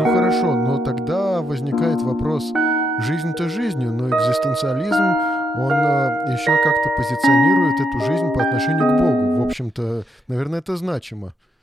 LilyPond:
\new Staff \with { instrumentName = "Handbells" } { \time 3/4 \key ees \minor \tempo 4 = 76 << { <bes ees' ges' bes' ges''>2 <bes d' f'>4 | <ges'' ges'''>2 <ees'' ees'''>4 | <f'' f'''>4 <f'' f'''>4 <bes'' bes'''>4 | <bes'' bes'''>4. <g'' g'''>8 <ees'' ees'''>4 | } \\ { r2. | ees'4 bes'4 bes'4 | ees'4 bes'4 <bes' d''>4 | des'4 <g' ees''>4 <ces' aes'>4 | } >> }